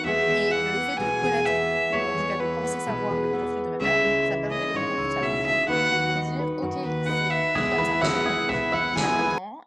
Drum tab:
SD |--------|--------|--------|--------|
FT |--------|--------|--------|--------|
BD |--------|--------|--------|--------|

SD |--o---o-|
FT |oo-ooo--|
BD |o-o-o-o-|